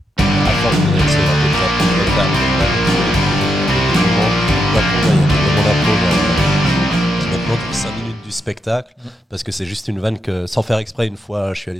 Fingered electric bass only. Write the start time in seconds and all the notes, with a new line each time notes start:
0.19 G1
0.45 A#1
0.72 G1
0.99 D2
1.52 A#1
2.07 G1
2.33 C2
2.60 A#1
3.14 G1
3.68 C2
3.95 A#1
4.48 G1
4.75 A#1
5.03 G1
5.30 D2
5.83 A#1
6.37 G1
6.64 C2
6.91 A#1
7.45 A#1
7.71 C2
7.99 G1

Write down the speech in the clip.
à force de. C'est un peu des impros que je refais après une vanne et tout. Et du coup, j'ai un peu des moments d'impro. Moi, il y a des moments d'impro, genre. euh, qui maintenant dure 5 minutes du spectacle, parce que c'est juste une vanne que, sans faire exprès, une fois, je suis allé